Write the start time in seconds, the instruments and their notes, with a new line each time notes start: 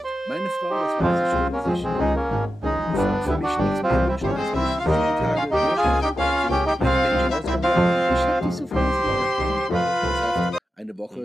0.04 bandoneon C5
0.70 bandoneon D#4 G4
0.99 upright piano F2 F3 G#3 C4 G#4, double bass F2, bandoneon C4 F4 G#4
1.03 bandoneon C4 F4
1.32 upright piano C2 C3 F3 G#3 C4 G#4, double bass C2, bandoneon C4 F4 G#4
1.52 bandoneon A#3 C#4
1.65 upright piano F2 F3 G#3 C4 G#4, double bass F2, bandoneon G#3 C4 F4 G#4
1.82 upright piano A#1, double bass B1, bandoneon G#3 C4
1.90 upright piano B1
1.95 upright piano C2, double bass C#2, bandoneon C#4 D#4 G#4
1.99 upright piano C#2 C#3 D#3 G#3 C#4 G#4, bandoneon G#3 D#4
2.15 bandoneon A#3 C#4
2.30 double bass G#1, upright piano G#1 G#2 D#3 G#3 C#4 G#4, bandoneon C#4 D#4 G#4
2.62 double bass C#2, upright piano C#2 C#3 D#3 G#3 C#4 G#4, bandoneon G#3 C#4 D#4 G#4
2.77 double bass F1
2.83 upright piano E2 F2
2.89 double bass G1, upright piano F#2
2.93 upright piano G1 G2 D3 G3 B3 G4, bandoneon B3 D4 G4
2.98 bandoneon D4
3.26 double bass D2, upright piano D2 D3 G3 B3 G4, bandoneon B3 D4 E4 G4
3.43 bandoneon D4 F#4
3.58 double bass G1, upright piano G1 G2 D3 G3 B3 G4, bandoneon B3 D4 G4
3.83 bandoneon C4 F4
3.90 upright piano C2 C3 E3 G3 C4 G4, double bass C2, bandoneon C4 E4 G4
4.08 bandoneon C4 E4
4.21 upright piano G1 G2 E3 G3 C4 G4, double bass G1, bandoneon G3 C4 E4 G4, violin C5
4.25 bandoneon C4, violin C#5
4.30 bandoneon C#4
4.37 bandoneon G#3 C4, violin C5
4.53 upright piano C2 C3 E3 G3 C4 G4, double bass C2, bandoneon C4 E4 G4, violin E5
4.79 bandoneon F4, violin F5
4.86 double bass D#2, upright piano D#2 D#3 G3 A#3 G4, bandoneon A#3 D#4 G4, violin D#5
5.19 double bass A#1, upright piano A#1 A#2 D#3 G3 A#3 G4, bandoneon A#3 D#4 G4
5.36 bandoneon C#4 F4, violin F5
5.51 double bass D#2, upright piano D#2 D#3 G3 A#3 G4, bandoneon A#3 D#4 G4, violin G5
5.77 bandoneon F4 G#4, violin G#5
5.84 double bass C#2, upright piano C#2 C#3 A#3 C4 F4, bandoneon A#3 C4 C#4
6.02 bandoneon D#4 G4, violin G5
6.16 upright piano C#2 C#3 A#3 C4 F4, double bass C#2, bandoneon A#3 C4 C#4 F4, violin F5
6.48 upright piano C#2 C#3 A#3 C4 F4, double bass C#2, bandoneon A#3 C4 C#4 G4, violin G5
6.66 bandoneon D#4 G4, violin G5
6.80 upright piano C2 C3 F3 G#3 F4, double bass C2, bandoneon G#3 C4 F4, violin F5
6.86 bandoneon F4
7.12 upright piano C2 C3 F3 G#3 F4, double bass C2, bandoneon G#3 C4 F4
7.31 bandoneon C4 E4, violin E5
7.44 upright piano C2 C3 G3 A#3 E4, double bass C2, bandoneon A#3 C4 E4, violin E5
7.48 bandoneon C4 E4
7.62 bandoneon C4 F4, violin F5
7.75 upright piano F2 C3 F3 G#3 F4, double bass F2, bandoneon G#3 C4 F4
8.08 upright piano C2 C3 F3 G#3 F4, double bass C2, bandoneon G#3 C4 F4
8.40 upright piano F2 C3 F3 G#3 F4, double bass F2, bandoneon G#3 C4 F4
8.71 upright piano C2 C3 D#3 G3 D#4, double bass C2, bandoneon G3 C4 D#4, violin C6
8.76 bandoneon G4 C5
9.05 upright piano G1 G2 C3 D#3 G3 D#4, double bass G1, bandoneon G3 C4 D#4
9.38 upright piano C2 C3 D#3 G3 D#4, double bass C2, bandoneon G3 C4 D#4
9.69 upright piano F2 C3 F3 A3 F4, double bass F2, bandoneon A3 C4 F4, violin B5
9.74 bandoneon F4 B4
10.02 double bass C2, upright piano C2 C3 F3 A3 F4, bandoneon A3 C4 F4
10.34 double bass F2, upright piano F2 C3 F3 A3 F4, bandoneon A3 C4 F4
10.53 bandoneon C5 D#5, violin D#6